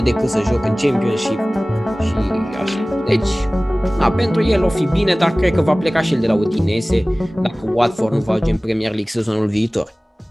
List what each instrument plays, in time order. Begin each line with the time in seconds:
Already playing: analog synth pad G3 B3 C#4 F#4 A4
0.02 analog synth bass C#2
0.16 acid bass A3
0.33 acid bass A3
0.47 analog synth bass C#2, acid bass A3
0.64 analog synth bass A2, acid bass A3
0.94 acid bass G3
1.08 acid bass A3
1.25 acid bass C#4
1.39 acid bass A3
1.56 acid bass G3
1.69 analog synth bass A2
1.86 acid bass A3
2.00 analog synth bass E2, acid bass A3
2.17 analog synth bass A1, acid bass A3
2.30 acid bass A3
2.61 acid bass G3
2.78 acid bass A3
2.92 acid bass C#4
3.09 analog synth bass A2, acid bass A3
3.22 analog synth bass A1, acid bass G3
3.39 analog synth bass G1
3.52 analog synth bass F#1, analog synth pad E3 A3 A4, acid bass F#3
3.70 acid bass F#4
3.83 acid bass F#3
4.00 acid bass F#3
4.14 analog synth bass F#2
4.31 acid bass E3
4.44 analog synth bass C#2, acid bass F#4
4.62 analog synth bass F#1, acid bass A3
4.75 acid bass F#4
4.92 analog synth bass A1, acid bass E3
5.23 acid bass F#3
5.36 analog synth bass B1, acid bass F#4
5.53 analog synth bass F#2, acid bass F#3
5.67 acid bass F#3
5.98 acid bass E3
6.15 acid bass F#4
6.28 acid bass A3
6.45 acid bass F#4
6.59 analog synth bass F#2, acid bass E3
6.89 analog synth bass C#2, acid bass F#3
7.07 analog synth bass F#1, acid bass F#4
7.20 acid bass F#3
7.37 acid bass F#3
7.68 acid bass F#4
7.81 acid bass F#4
7.98 acid bass A3
8.12 acid bass C#3
8.29 acid bass F#3
8.42 analog synth bass E1, analog synth pad D3 G3 B3 E4 B4, acid bass E3